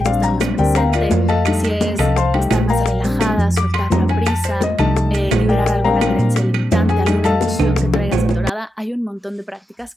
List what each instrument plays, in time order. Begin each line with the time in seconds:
Already playing: fingered electric bass A#1
0.05 grand piano G3 C4 D4 F5, high bongo, high conga, maracas
0.23 grand piano A#5, high conga, maracas
0.40 high bongo, high conga, high timbale, low timbale, claves, maracas
0.58 fingered electric bass D2, grand piano G3 C4 D4 G4 A#4 D5 G5, high bongo, high conga, maracas
0.75 grand piano A#4 F5 G5 A#5, high bongo, high conga, high timbale, maracas
0.90 grand piano E5, high bongo, high conga, high timbale, claves, maracas
0.94 grand piano F4 A#4 D5 F5
1.10 fingered electric bass F2, high bongo, low bongo, high conga, low timbale, maracas
1.28 grand piano A4 D#5 F5 A5, high bongo, high conga, high timbale, maracas
1.45 grand piano G3 A3 D#4, high bongo, high conga, high timbale, claves, maracas
1.63 high conga, high timbale, maracas
1.81 high bongo, high conga, low timbale, maracas
1.98 fingered electric bass C2, grand piano A4 D#5 F5 A5, high bongo, high conga, low conga, high timbale, claves, maracas
2.16 grand piano C5 F5 A5 C6, high bongo, high conga, maracas
2.34 grand piano G3 A3 D#4 G4 G5, high bongo, high conga, high timbale
2.51 fingered electric bass A#1, high bongo, low bongo, high conga, high timbale, low timbale, claves, maracas
2.69 grand piano A#4 F5 G5 A#5, high bongo, high conga, maracas
2.86 high bongo, high conga, maracas
3.04 grand piano G3 C4 D4, high conga, maracas
3.20 high bongo, high conga, high timbale, low timbale, claves, maracas
3.38 fingered electric bass F2, high bongo, high conga, maracas
3.56 grand piano D6, high bongo, high conga, high timbale, maracas
3.73 grand piano C6, high bongo, high conga, high timbale, claves
3.90 fingered electric bass F2, grand piano G3 C4 D4 A#5, high bongo, low bongo, high conga, low timbale, maracas
4.08 grand piano G#5, high bongo, high conga, high timbale, maracas
4.26 grand piano A5, high bongo, high conga, high timbale, claves, maracas
4.44 grand piano C5, high conga, high timbale, maracas
4.61 grand piano D#5, high bongo, high conga, low timbale, maracas
4.79 fingered electric bass C2, grand piano G3 A3 D#4 A5, high bongo, high conga, low conga, high timbale, claves, maracas
4.97 high bongo, high conga, maracas
5.14 high bongo, high conga, high timbale, maracas
5.31 fingered electric bass A#1, high bongo, low bongo, high conga, high timbale, low timbale, claves, maracas
5.49 grand piano G4 A#4 D5 G5, high bongo, high conga, maracas
5.66 high bongo, high conga, maracas
5.84 grand piano G3 C4 D4 A#4 F5 G5 A#5, high conga
6.01 high bongo, high conga, high timbale, low timbale, claves, maracas
6.19 fingered electric bass A#2, high bongo, high conga, maracas
6.36 high bongo, high conga, high timbale, maracas
6.54 high bongo, high conga, high timbale, claves
6.71 fingered electric bass F2, grand piano G3 C4 D4, high bongo, low bongo, high conga, low timbale, maracas
6.89 grand piano G#4 G#5, high bongo, high conga, high timbale, maracas
7.06 grand piano G3 A3 D#4, high bongo, high conga, high timbale, claves, maracas
7.24 grand piano A4 D#5 F5 A5, high conga, high timbale, maracas
7.41 high bongo, high conga, low timbale, maracas
7.59 fingered electric bass C2, high bongo, high conga, low conga, high timbale, claves, maracas
7.76 high bongo, high conga, low conga, maracas
7.94 high bongo, high conga, low timbale
8.12 fingered electric bass A#1, low bongo, high conga, low timbale, claves, maracas
8.29 low bongo, high conga, low timbale, maracas
8.47 grand piano F3